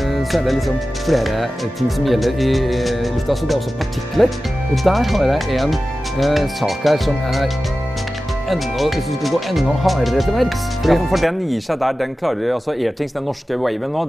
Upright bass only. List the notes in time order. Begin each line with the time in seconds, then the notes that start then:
Already playing: C2
0.30 G1
1.90 C2
2.85 G1
3.49 A#1
4.13 G1
4.45 C2
5.41 G1
7.00 C2
7.96 G1
9.56 C2
10.52 G1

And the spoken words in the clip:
så er det liksom flere ting som gjelder i, i lufta. Så det er også partikler. Og der har jeg en øh, sak her som er enda, hvis du skal gå enda hardere til verks. Ja, for, for, den gir seg der, den klarer, altså Airtings, den norske waven nå,